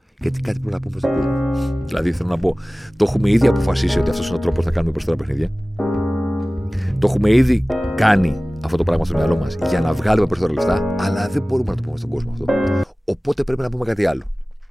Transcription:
0.21 F1
1.03 C#4 G4 C5 D#5
1.17 C2
1.81 D#2
1.97 E2
2.14 G#1
3.08 C2
3.41 G#3 C#4 G4 A#4
3.89 A#3 D#4 G#4 D#5
4.03 F2
4.52 E2
4.99 G#2
5.79 G#3 C#4 G4 A#4
5.94 F2
6.57 G2
6.73 F#2
6.88 C2
7.69 C4 F4 A#4 D#5, muted upright bass stroke
7.84 D#2
8.81 F#2
9.14 A#3 D#4 G#4 C#5
9.61 C4 F4 A#4 D#5
9.77 A#2
10.57 A#3 D#4 G#4 C#5
10.72 F#2
11.67 A#2
12.48 G#3 C#4 F#4 C5
12.64 F#2

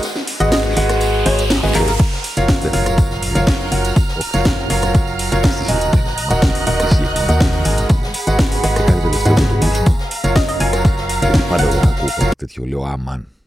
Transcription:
Already playing: riser
0.03 snare, closed hi-hat, tambourine
0.15 snare, tambourine
0.27 open hi-hat, tambourine
0.40 G#1 G#3 F#4 G#4 B4 D#5 F#5, closed hi-hat, tambourine
0.52 D#5, snare, closed hi-hat, tambourine
0.65 snare, tambourine
0.76 G#1 G#3 F#4 G#4 B4 D#5 F#5, open hi-hat, tambourine
0.89 cross-stick, snare, closed hi-hat, tambourine
1.01 closed hi-hat, tambourine
1.14 tambourine
1.26 G#1 G#3 F#4 G#4 B4 C#5 D#5 G#5, open hi-hat
1.39 closed hi-hat, tambourine
1.50 snare, closed hi-hat, tambourine
1.63 G#1 G#3 F#4 G#4 B4 D#5 G#5, tambourine
1.74 G#1 F#3 F#4 G#4 A#4 B4 D#5 F5, clap, open hi-hat, tambourine
1.88 A#4, closed hi-hat, tambourine
1.99 A#5 F6, kick, closed hi-hat, tambourine, crash
2.12 snare, tambourine
2.24 open hi-hat, tambourine
2.37 F#1 F#3 F4 F#4 A#4 C#5 F5, closed hi-hat, tambourine
2.48 kick, snare, closed hi-hat, tambourine
2.62 open hi-hat, tambourine
2.73 F#1 F#3 F4 F#4 A#4 C#5 F5, open hi-hat, tambourine
2.86 cross-stick, closed hi-hat, tambourine
2.98 kick, closed hi-hat, tambourine
3.11 snare, tambourine
3.22 open hi-hat, tambourine
3.35 F#1 F#3 F4 F#4 A#4 C#5 F5, closed hi-hat, tambourine
3.47 kick, snare, closed hi-hat, open hi-hat, tambourine
3.61 tambourine
3.72 F#1 F#3 F4 F#4 A#4 C#5 F#5, open hi-hat, tambourine
3.85 closed hi-hat, tambourine
3.96 kick, closed hi-hat, tambourine
4.09 snare, tambourine
4.21 open hi-hat, tambourine
4.33 F#1 F#3 F4 F#4 A#4 C#5 F5, closed hi-hat, tambourine
4.45 kick, snare, closed hi-hat, tambourine
4.59 snare, tambourine
4.70 F#1 F#3 F4 F#4 A#4 C#5 F5, snare, open hi-hat, tambourine
4.82 cross-stick, snare, closed hi-hat, tambourine
4.95 kick, closed hi-hat, tambourine
5.07 tambourine
5.19 open hi-hat, tambourine
5.32 F#1 F#3 F4 F#4 A#4 C#5 F5, closed hi-hat, tambourine
5.43 kick, snare, closed hi-hat, tambourine
5.57 tambourine
5.68 D#1 D#3 D#4 F#4 A#4 D#5 G#5 F#6, open hi-hat, tambourine
5.81 closed hi-hat, tambourine
5.93 kick, closed hi-hat, tambourine
6.05 snare, tambourine
6.18 open hi-hat, tambourine
6.30 D#1 D#3 D#4 F#4 A#4 D#5 F#5, closed hi-hat, tambourine
6.42 kick, snare, closed hi-hat, tambourine
6.55 open hi-hat, tambourine
6.67 D#1 D#3 D#4 F#4 A#4 D#5 F#5, open hi-hat, tambourine
6.80 cross-stick, closed hi-hat, tambourine
6.91 kick, closed hi-hat, tambourine
7.04 snare, tambourine
7.16 open hi-hat, tambourine
7.29 D#2 D#3 D#4 F#4 A#4 D#5 F#5, closed hi-hat, tambourine
7.40 kick, snare, closed hi-hat, open hi-hat, tambourine
7.53 tambourine
7.65 G#1 G#3 D#4 F#4 A#4 D#5 G#5, open hi-hat, tambourine
7.78 closed hi-hat, tambourine
7.89 G#4 F#5 B5, kick, closed hi-hat, tambourine
8.03 snare, tambourine
8.14 open hi-hat, tambourine
8.27 G#1 G#3 F#4 G#4 B4 D#5 F#5, closed hi-hat, tambourine
8.39 kick, snare, closed hi-hat, tambourine
8.52 snare, open hi-hat, tambourine
8.63 G#1 G#3 F#4 G#4 B4 D#5 F#5, cross-stick, snare, open hi-hat, tambourine
8.76 cross-stick, snare, closed hi-hat, tambourine
8.88 kick, closed hi-hat, tambourine
9.01 tambourine
9.13 open hi-hat, tambourine
9.25 G#2 G#3 F#4 G#4 B4 D#5 F#5, closed hi-hat, tambourine
9.36 kick, snare, closed hi-hat, tambourine
9.50 tambourine
9.61 G#1 F#3 F#4 G#4 B4 D#5 G#5, open hi-hat, tambourine
9.75 closed hi-hat, tambourine
9.86 F5 A#5, kick, closed hi-hat, tambourine
9.99 snare, tambourine
10.11 open hi-hat, tambourine
10.24 F#1 F#3 F4 F#4 A#4 C#5 F5, closed hi-hat, tambourine
10.36 D#5, kick, snare, closed hi-hat, tambourine
10.48 D#5, open hi-hat, tambourine
10.60 F#1 F#3 F4 F#4 A#4 C#5 F5 G#5, open hi-hat, tambourine
10.73 cross-stick, closed hi-hat, tambourine
10.85 kick, closed hi-hat, tambourine
10.97 snare, tambourine
11.09 open hi-hat, tambourine
11.22 F#1 F#3 F4 F#4 A#4 C#5 F5, closed hi-hat, tambourine
11.34 kick, snare, closed hi-hat, open hi-hat
11.47 tambourine
11.58 F#1 F#3 F4 F#4 A#4 C#5 F#5, open hi-hat, tambourine
11.71 closed hi-hat, tambourine
11.83 kick, closed hi-hat, tambourine
11.96 snare, tambourine
12.08 open hi-hat, tambourine
12.20 F#1 F#3 F4 F#4 A#4 C#5 F5, closed hi-hat, tambourine

